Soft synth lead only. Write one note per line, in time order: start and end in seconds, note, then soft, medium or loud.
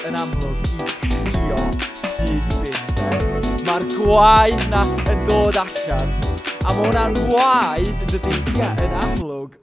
2.04 2.13 D5 medium
2.19 2.24 D5 medium
3.12 3.18 D5 medium
3.20 3.30 A4 medium
3.35 3.40 A4 medium
3.66 3.76 F#4 medium
3.81 3.87 F#4 medium
3.90 4.00 F#4 medium
4.05 4.10 F#4 medium
4.75 4.80 F#4 medium
4.83 4.92 F#4 medium
5.75 5.85 D5 medium
5.91 5.96 D5 medium
6.84 6.91 D5 medium
6.92 7.02 A4 medium
7.08 7.13 A4 medium
7.15 7.25 B4 medium
7.31 7.36 B4 medium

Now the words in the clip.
yn amlwg i crio syth bin, ynddo? Mae'r gwaedd na yn dod allan. A mae hwnna'n waedd yn dydy, ie, yeah, yn amlwg